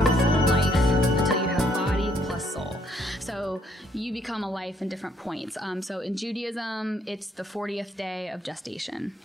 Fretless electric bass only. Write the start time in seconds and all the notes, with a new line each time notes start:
0.06 B1
0.33 F#1
0.74 B1
1.17 F#1
1.58 B1
2.15 F#1
2.29 F#1
2.58 F#1
2.99 B1
3.41 F#1
3.83 B1
4.40 A1
4.54 E2
4.82 B1